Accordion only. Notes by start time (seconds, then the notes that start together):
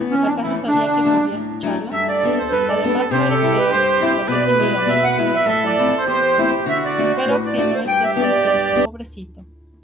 Already playing: B3
0.11 C#4
0.26 D4
0.42 E4
0.68 D4
1.93 E5
2.08 D5
2.39 C5
2.51 B4
2.69 D5
2.98 B4
3.12 C5
3.28 A4
3.57 B4
3.71 C5
4.31 D5
4.47 B4
4.77 D5
4.89 E5
5.04 F#5
5.34 E5
5.48 E5
5.66 D5
5.97 C5
6.08 C5
6.69 E5
6.85 D5
7.16 C5
7.30 B4
7.45 D5
7.75 C5
7.88 G5
8.04 E5
8.21 D5
8.46 D5